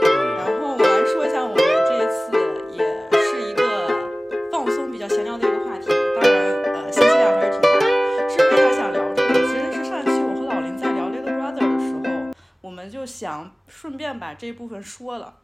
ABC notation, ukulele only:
X:1
M:4/4
L:1/8
Q:"Swing" 1/4=78
K:C
V:1 name="Ukulele"
[EGAc] [EAc] [EGAc] [EAc] [EGAc] [EAc] [EGAc] [EAc] | [F_Ac] [FAc] [FAc] [FAc] [FAc] [FAc] [FGAc] [FAc] | [DGBd] [DGd] [DGBd] [DGd] [DGBd] [DGd] [DGBd] [DGd] | [CEGc] [CEc] [CEGc] [CEc] [CEGc] [CEc] [CEGc] [CEc] |]